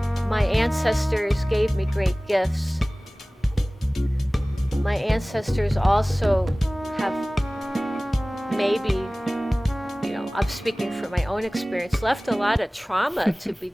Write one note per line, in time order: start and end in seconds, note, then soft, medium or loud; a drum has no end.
0.00 0.44 F#1 medium
0.00 0.08 F#2 medium
0.00 0.08 C#3 medium
0.00 0.51 A#3 medium
0.00 closed hi-hat soft
0.00 high bongo medium
0.16 0.26 A#3 medium
0.16 0.26 C#4 medium
0.16 0.27 F#4 medium
0.16 closed hi-hat medium
0.16 low bongo medium
0.39 0.46 F#2 medium
0.39 0.46 C#3 medium
0.39 kick medium
0.39 closed hi-hat soft
0.39 high bongo medium
0.54 0.87 D#2 loud
0.54 1.27 D#4 loud
0.54 kick loud
0.54 closed hi-hat medium
0.54 high bongo medium
0.78 closed hi-hat medium
0.92 1.13 C#2 medium
0.92 closed hi-hat medium
1.16 closed hi-hat soft
1.30 1.63 C2 medium
1.30 kick loud
1.30 cross-stick loud
1.30 closed hi-hat medium
1.30 high bongo medium
1.54 closed hi-hat soft
1.68 2.01 C#2 medium
1.68 1.79 A#3 medium
1.68 1.79 D#4 medium
1.68 1.79 F#4 medium
1.68 closed hi-hat medium
1.68 low bongo medium
1.92 closed hi-hat medium
2.06 kick loud
2.06 cross-stick medium
2.06 closed hi-hat loud
2.06 high bongo medium
2.30 closed hi-hat soft
2.44 2.77 D#2 medium
2.44 2.54 A#3 medium
2.44 2.55 D#4 medium
2.44 2.55 F#4 medium
2.44 closed hi-hat medium
2.44 high bongo medium
2.68 closed hi-hat medium
2.81 kick loud
2.81 cross-stick loud
2.81 closed hi-hat medium
3.06 closed hi-hat soft
3.06 high bongo medium
3.20 3.30 A#3 medium
3.20 3.30 D#4 medium
3.20 3.31 F#4 medium
3.20 closed hi-hat medium
3.20 low bongo medium
3.44 kick medium
3.44 closed hi-hat medium
3.44 high bongo medium
3.57 kick loud
3.57 closed hi-hat medium
3.57 high bongo medium
3.81 3.94 C#2 medium
3.81 3.88 C#3 medium
3.81 closed hi-hat medium
3.95 4.29 C2 medium
3.95 4.06 G#3 medium
3.95 4.06 C#4 medium
3.95 4.06 F4 medium
3.95 closed hi-hat medium
4.20 4.26 C#3 medium
4.20 closed hi-hat soft
4.34 4.55 C#2 medium
4.34 kick loud
4.34 cross-stick loud
4.34 closed hi-hat medium
4.34 high bongo medium
4.57 4.70 C2 medium
4.57 4.64 C#3 medium
4.57 closed hi-hat medium
4.71 4.92 C#2 medium
4.71 4.82 G#3 medium
4.71 4.82 C#4 medium
4.71 4.82 F4 medium
4.71 closed hi-hat medium
4.71 high bongo soft
4.71 low bongo medium
4.96 5.02 C#3 medium
4.96 closed hi-hat soft
5.09 kick loud
5.09 high tom medium
5.09 high bongo medium
5.34 5.40 F#2 medium
5.34 5.40 C#3 medium
5.47 5.81 F#1 medium
5.47 5.58 A#3 medium
5.47 5.58 C#4 medium
5.47 5.58 F#4 medium
5.47 mid tom medium
5.47 high bongo medium
5.71 5.78 F#2 medium
5.71 5.78 C#3 medium
5.71 mid tom medium
5.85 6.51 F#1 medium
5.85 kick loud
5.85 mid tom medium
6.09 6.16 F#2 medium
6.09 6.16 C#3 medium
6.09 high bongo soft
6.23 6.34 A#3 medium
6.23 6.34 C#4 medium
6.23 6.34 F#4 medium
6.23 floor tom medium
6.23 low bongo medium
6.47 6.54 F#2 medium
6.47 6.54 C#3 medium
6.47 floor tom medium
6.47 high bongo medium
6.61 7.42 D#4 loud
6.61 kick loud
6.61 closed hi-hat medium
6.85 closed hi-hat medium
6.99 7.23 A#3 medium
6.99 7.23 D#4 medium
6.99 7.23 F#4 medium
6.99 closed hi-hat medium
7.23 closed hi-hat soft
7.37 8.16 C#4 loud
7.37 kick loud
7.37 cross-stick loud
7.37 closed hi-hat medium
7.61 closed hi-hat soft
7.75 7.99 A#3 medium
7.75 7.99 D#4 medium
7.75 8.00 F#4 medium
7.75 closed hi-hat medium
7.99 closed hi-hat soft
8.13 8.93 C4 loud
8.13 kick loud
8.13 closed hi-hat medium
8.37 closed hi-hat soft
8.51 8.75 A#3 medium
8.51 8.75 D#4 medium
8.51 8.74 F#4 medium
8.51 closed hi-hat medium
8.75 muted clean electric guitar stroke soft
8.75 closed hi-hat medium
8.89 9.67 A#3 medium
8.89 kick loud
8.89 cross-stick loud
8.89 closed hi-hat medium
9.14 closed hi-hat soft
9.27 9.50 A#3 medium
9.27 9.51 D#4 medium
9.27 9.51 F#4 medium
9.27 closed hi-hat medium
9.52 kick medium
9.52 closed hi-hat soft
9.65 10.02 C#4 loud
9.65 kick loud
9.65 closed hi-hat medium
9.89 closed hi-hat medium
10.03 10.26 G#3 medium
10.03 10.27 C#4 medium
10.03 10.27 F4 medium
10.03 closed hi-hat medium
10.27 closed hi-hat soft
10.42 kick loud
10.42 cross-stick loud
10.42 closed hi-hat medium
10.65 closed hi-hat medium
10.79 11.03 G#3 medium
10.79 11.03 C#4 medium
10.79 11.03 F4 medium
10.79 closed hi-hat medium
11.04 closed hi-hat soft
11.17 kick loud
11.17 closed hi-hat medium
11.41 closed hi-hat soft
11.54 11.78 A#3 medium
11.54 11.79 C#4 medium
11.54 11.78 F#4 medium
11.54 closed hi-hat medium
11.79 muted clean electric guitar stroke soft
11.79 closed hi-hat medium
11.93 kick loud
11.93 cross-stick loud
11.93 closed hi-hat medium
12.19 closed hi-hat soft
12.31 12.54 A#3 medium
12.31 12.55 C#4 medium
12.31 12.55 F#4 medium
12.31 closed hi-hat medium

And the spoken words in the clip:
my ancestors gave me great gifts. My ancestors also have maybe you know, I'm speaking from my own experience, left a lot of trauma to be